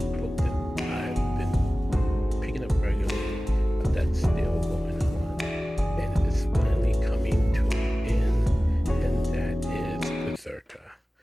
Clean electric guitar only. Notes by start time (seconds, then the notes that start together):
Already playing: E3
0.00 C#4
0.38 G#4
0.77 D#4
1.16 G#4
1.54 C#4
1.93 G#3
2.31 C4
2.70 A4
3.08 F#4
3.47 A4
3.84 C4
4.24 E3
4.63 D4
5.01 F#4
5.21 G#4
5.40 E4
5.60 F#4
5.79 G#4
6.17 D4
6.56 A3
6.94 C#4
7.34 A4
7.52 B4
7.71 F#4
8.10 A4
8.29 B4
8.47 C#4
8.86 E3
9.25 C#4
9.64 G#4
10.01 D#4